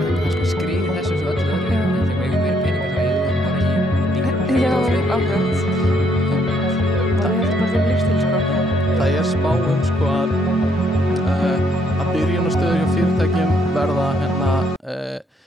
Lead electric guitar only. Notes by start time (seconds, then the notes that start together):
0.10 A4
1.37 C#5
2.33 D#5
2.65 E5
2.97 D#5
3.29 C#5
4.56 A4
4.88 G#4
5.20 A4
6.48 C#5
7.43 E5
7.75 D#5
8.39 C#5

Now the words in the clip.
það er svona skriðið þessum svo öllu öðru Já. þegar við eigum meiri peninga þá eigum við honum bara í dýrari hluti já, og fleiri. akkurat. og já, einmitt. Maður við heldur bara þeim lífstíl, sko. Já, það er spá um sko að uh, að byrjunastöður hjá fyrirtækjum verða hérna uh,